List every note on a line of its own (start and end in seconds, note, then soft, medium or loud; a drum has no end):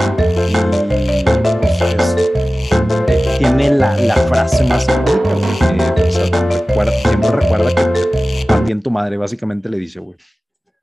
0.00 0.11 G2 medium
0.00 0.16 G5 medium
0.00 bombo rim medium
0.00 low timbale medium
0.00 short guiro medium
0.18 0.76 F2 medium
0.18 0.52 A4 medium
0.18 bombo low medium
0.18 cowbell loud
0.18 high conga soft
0.18 long guiro medium
0.36 0.43 F4 medium
0.36 0.43 A4 medium
0.36 0.43 C5 medium
0.54 0.79 F4 medium
0.54 0.80 A4 medium
0.54 0.80 C5 medium
0.54 bombo rim medium
0.54 high conga medium
0.54 short guiro medium
0.72 0.91 D5 medium
0.72 short guiro medium
0.90 1.19 C2 medium
0.90 0.99 C5 medium
0.90 cowbell medium
0.90 high conga soft
0.90 long guiro medium
1.08 1.17 D5 loud
1.26 1.56 A2 medium
1.26 1.33 F4 medium
1.26 1.33 A4 medium
1.26 1.45 C5 medium
1.26 1.33 C5 medium
1.26 bombo low medium
1.26 bombo rim medium
1.26 high conga medium
1.26 low timbale medium
1.26 short guiro medium
1.44 1.57 F4 medium
1.44 1.57 A4 medium
1.44 1.58 D5 medium
1.44 1.63 E5 loud
1.44 short guiro medium
1.62 2.21 F2 medium
1.62 1.81 D5 medium
1.62 bombo low medium
1.62 cowbell medium
1.62 high conga soft
1.62 long guiro medium
1.80 1.87 F4 medium
1.80 1.87 A4 medium
1.80 1.97 C5 medium
1.80 1.88 D5 medium
1.80 bombo rim medium
1.98 2.24 F4 medium
1.98 2.24 A4 medium
1.98 2.07 C5 medium
1.98 2.24 D5 medium
1.98 bombo rim medium
1.98 high conga medium
1.98 short guiro medium
2.17 2.85 A4 loud
2.17 short guiro medium
2.35 2.64 C2 medium
2.35 cowbell medium
2.35 high conga soft
2.35 long guiro medium
2.71 3.00 A2 medium
2.71 2.77 F4 medium
2.71 2.78 A4 medium
2.71 2.78 C5 medium
2.71 bombo low medium
2.71 bombo rim medium
2.71 high conga medium
2.71 low conga medium
2.71 short guiro medium
2.89 3.02 F4 medium
2.89 3.02 A4 medium
2.89 3.03 C5 medium
2.89 short guiro medium
3.00 3.07 C5 medium
3.07 3.65 C2 medium
3.07 3.41 A#4 medium
3.07 bombo low medium
3.07 cowbell loud
3.07 high conga soft
3.07 long guiro medium
3.25 3.32 E4 medium
3.25 3.32 G4 medium
3.25 3.32 C5 medium
3.43 3.69 E4 medium
3.43 3.69 G4 medium
3.43 3.69 D5 medium
3.43 bombo rim medium
3.43 high conga medium
3.43 short guiro medium
3.62 3.80 D5 medium
3.62 short guiro medium
3.80 4.09 G2 medium
3.80 3.97 C5 medium
3.80 cowbell medium
3.80 high conga soft
3.80 long guiro medium
3.98 4.06 D5 medium
4.15 4.45 E2 medium
4.15 4.22 E4 medium
4.15 4.22 G4 medium
4.15 4.22 C5 medium
4.15 4.24 C5 medium
4.15 bombo low medium
4.15 bombo rim medium
4.15 high conga medium
4.15 short guiro medium
4.33 4.46 E4 medium
4.33 4.46 G4 medium
4.33 4.47 C5 medium
4.33 4.42 E5 medium
4.33 short guiro medium
4.52 5.10 C2 medium
4.52 4.71 D5 medium
4.52 bombo low medium
4.52 cowbell loud
4.52 high conga soft
4.52 long guiro medium
4.69 4.76 E4 medium
4.69 4.76 G4 medium
4.69 4.77 C5 medium
4.69 4.87 C5 medium
4.69 bombo rim medium
4.88 5.13 E4 medium
4.88 5.14 G4 medium
4.88 4.96 C5 medium
4.88 5.14 C5 medium
4.88 bombo rim medium
4.88 high conga medium
4.88 high timbale medium
4.88 short guiro medium
5.06 5.75 A4 loud
5.06 high timbale medium
5.06 short guiro medium
5.24 5.53 G2 medium
5.24 cowbell medium
5.24 high conga soft
5.24 low timbale medium
5.24 long guiro medium
5.43 low timbale medium
5.60 5.90 E2 medium
5.60 5.67 E4 medium
5.60 5.67 G4 medium
5.60 5.67 C5 medium
5.60 bombo low medium
5.60 bombo rim medium
5.60 high conga medium
5.60 low conga medium
5.60 short guiro medium
5.78 5.91 E4 medium
5.78 5.91 G4 medium
5.78 5.91 C5 medium
5.78 low timbale medium
5.78 short guiro medium
5.96 6.55 F2 medium
5.96 6.30 A4 medium
5.96 bombo low medium
5.96 cowbell loud
5.96 high conga soft
5.96 long guiro medium
6.14 6.21 F4 medium
6.14 6.21 A4 medium
6.14 6.21 C5 medium
6.33 6.58 F4 medium
6.33 6.58 A4 medium
6.33 6.58 D5 medium
6.33 bombo rim medium
6.33 high conga medium
6.33 short guiro medium
6.51 6.68 D5 medium
6.51 short guiro medium
6.69 6.98 C2 medium
6.69 6.86 C5 medium
6.69 cowbell medium
6.69 high conga soft
6.69 long guiro medium
6.87 7.04 D5 medium
7.05 7.34 A2 medium
7.05 7.11 F4 medium
7.05 7.11 A4 medium
7.05 7.24 C5 medium
7.05 7.12 C5 medium
7.05 bombo low medium
7.05 bombo rim medium
7.05 high conga medium
7.05 low timbale medium
7.05 short guiro medium
7.22 7.36 F4 medium
7.22 7.36 A4 medium
7.22 7.36 D5 medium
7.22 7.41 E5 medium
7.22 short guiro medium
7.41 7.99 F2 medium
7.41 7.58 D5 medium
7.41 bombo low medium
7.41 cowbell medium
7.41 high conga soft
7.41 long guiro medium
7.58 7.65 F4 medium
7.58 7.66 A4 medium
7.58 7.76 C5 medium
7.58 7.66 C5 medium
7.77 8.02 F4 medium
7.77 8.02 A4 medium
7.77 7.94 C5 medium
7.77 8.03 C5 medium
7.77 bombo rim medium
7.77 high conga medium
7.77 short guiro medium
7.95 8.63 A4 loud
7.95 short guiro medium
8.13 8.42 C2 medium
8.13 cowbell medium
8.13 high conga soft
8.13 long guiro medium
8.49 8.69 A2 medium
8.49 8.56 F4 medium
8.49 8.56 A4 medium
8.49 8.56 C5 loud
8.49 bombo low medium
8.49 bombo rim medium
8.49 high conga medium
8.49 low conga medium
8.49 low timbale medium
8.49 short guiro medium